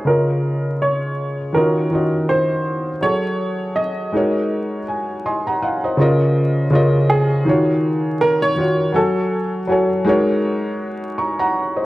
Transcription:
0.05 felt piano C#3 C#4 F4 A#4, upright piano A#4
0.09 felt piano D#5
0.82 upright piano C#5
1.53 felt piano D#3 C#4 F4 F#4, upright piano A#4
1.57 felt piano D#5
1.90 felt piano D#3 C#4 F4 F#4
1.95 felt piano D#5
2.29 upright piano C5
3.01 felt piano F#3 F#4 G#4 A4, upright piano C#5
3.06 felt piano C#5
3.76 upright piano D#5
4.12 felt piano G#3 D#4 F#4 A#4
4.16 felt piano C#5
4.88 felt piano G#5
5.25 felt piano D#5 G#5 C6
5.47 felt piano F#5 A#5
5.62 felt piano D#5 F5 F#5
5.84 felt piano C5 D#5
5.97 felt piano C#3 C#4 F4 A#4
6.01 felt piano D#5
6.71 felt piano C#3 C#4 F4 A#4
6.75 felt piano D#5
7.10 upright piano G#4
7.45 felt piano D#3 D#4 F4 F#4
7.49 felt piano C#5
8.21 upright piano A#4
8.42 upright piano C#5
8.56 felt piano D#3 D#4 F4 F#4
8.60 felt piano C#5
8.92 felt piano F#3 F#4 A4 G#5, upright piano A4
8.97 felt piano C#5
9.67 felt piano F#3 F#4 A4 G#5
9.72 felt piano C#5
10.05 felt piano G#3 D#4 F#4 A#4
10.09 felt piano C#5
11.18 felt piano A#5 C#6
11.39 felt piano F#5 A#5
11.76 felt piano C5 D#5

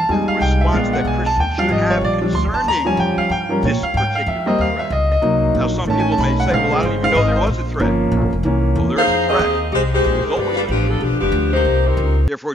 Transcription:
0.09 upright bass F2, grand piano G3 G#3 D#4 G#5
0.28 grand piano F5, muted upright bass stroke
0.41 upright bass C2, grand piano G5
0.61 grand piano E5
0.73 upright bass A#1, grand piano G#3 B3 D4 F5
0.93 grand piano F#5
1.05 upright bass B1, grand piano G#5
1.26 grand piano A5
1.37 upright bass D#2, grand piano G5
1.58 grand piano F3 G3 D4 F5
1.69 upright bass G#1, grand piano D#5
1.91 grand piano C#5
2.01 upright bass A#1, grand piano D5
2.21 grand piano F3 G3 D4
2.33 upright bass D2, grand piano C6
2.43 upright bass A#1
2.54 grand piano A5
2.64 upright bass D#2
2.68 grand piano A#5
2.85 grand piano F3 G3 C#4 G#5
2.97 upright bass F2, grand piano G5
3.17 grand piano F5, muted upright bass stroke
3.29 upright bass G2, grand piano G5
3.49 grand piano F3 G3 C#4 A#4
3.63 upright bass A#2, grand piano C#5
3.82 grand piano F5, muted upright bass stroke
3.94 upright bass G#2, grand piano G5
4.15 grand piano F5
4.26 upright bass F2, grand piano E5
4.46 grand piano G3 A#3 C4 D#5
4.58 upright bass D#2, grand piano F5
4.79 grand piano E5
4.90 upright bass C#2, grand piano D#5
5.12 grand piano D#5
5.22 upright bass C2, grand piano F#3 A#3 D#4
5.55 upright bass A#1
5.85 upright bass A1, grand piano D#3 A3 C#4
5.90 grand piano A5
6.00 grand piano G#5
6.12 grand piano A5
6.18 upright bass B1, grand piano B5
6.40 grand piano F#5
6.50 upright bass A#1, grand piano C#3 G#3 C4 F5
6.72 grand piano G#4
6.83 upright bass G1, grand piano C5
7.03 grand piano C#3 G#3 C4 F5
7.15 upright bass G#1, grand piano D#5
7.36 grand piano C5
7.47 upright bass A#1
7.80 upright bass G1, grand piano F3 A#3 C#4
8.12 upright bass A#1
8.22 upright bass G1
8.33 upright bass F1
8.43 upright bass C2, grand piano E3 A#3 C#4
8.76 upright bass E2
8.94 saxophone section D#4 G#4 C5 F5, muted upright bass stroke
9.07 upright bass F2
9.28 saxophone section C4 G4 G#4 D#5
9.39 upright bass D#2
9.72 upright bass C2, saxophone section G#3 D#4 G4 C5
9.93 saxophone section G#3 D#4 G4 C5
10.04 upright bass A#1
10.24 saxophone section G#3 D#4 G4 A#4, muted upright bass stroke
10.37 upright bass G1, saxophone section G3 D4 F4 B4
10.56 saxophone section G3 D4 F4 B4
10.69 upright bass A1, saxophone section F3 B3 D4 G4
10.88 saxophone section F3 B3 D4 A4
11.01 upright bass B1, saxophone section F3 B3 D4 G4
11.11 upright bass G1
11.20 upright bass F1, saxophone section F3 B3 D4 G4
11.32 upright bass D2
11.53 saxophone section A#3 D#4 G4 C5
11.65 upright bass C2
11.86 saxophone section G3 C4 D#4 A#4
11.97 upright bass C#2

